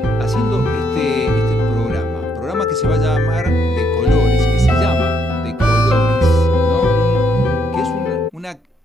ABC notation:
X:1
M:9/8
L:1/16
Q:3/8=65
K:Ador
V:1 name="Celesta"
c''2 b12 z2 e'2- | e'2 a' b'8- b' e'6 | f'2 e'12 a4 |]
V:2 name="Violin"
A12- A2 z4 | z4 B4 f4 e4 z2 | d2 c2 B12 z2 |]
V:3 name="Harp"
G2 B,2 G2 C2 G2 C2 G2 C2 A2 | C2 G2 B,2 A2 C2 G2 C2 G2 B,2 | G2 C2 G2 C2 G2 C2 G2 C2 A2 |]
V:4 name="Upright bass" clef=bass
A,,,4 E,,4 A,,,4 E,,6 | A,,,4 E,,4 A,,,4 E,,6 | A,,,4 E,,4 A,,,4 E,,6 |]